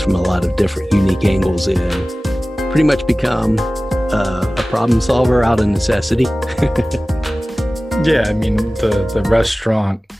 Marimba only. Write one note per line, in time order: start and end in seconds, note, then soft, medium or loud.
0.00 0.20 C5 loud
0.43 0.56 C5 medium
0.76 0.89 A#4 medium
0.92 1.07 C5 medium
1.25 1.73 C5 medium
1.92 2.06 A#4 medium
2.25 2.40 C5 medium
2.58 2.86 C5 loud
3.09 3.22 C5 medium
3.43 3.56 A#4 medium
3.58 3.73 C5 medium
3.92 4.39 C5 loud
4.76 4.89 A#4 medium
5.09 5.23 G#4 medium
5.25 5.53 D#5 loud
5.76 5.89 C5 medium
6.09 6.23 A#4 medium
6.25 6.40 C5 medium
6.58 7.06 C5 loud
7.25 7.40 A#4 medium
7.58 7.73 C5 medium
7.91 8.20 C5 loud
8.42 8.56 A#4 medium
8.76 8.89 C5 medium
8.92 9.07 A#4 medium
9.25 9.47 A#4 loud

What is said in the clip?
from a lot of different unique angles and pretty much become uh, a problem solver out of necessity. yeah, I mean the the restaurant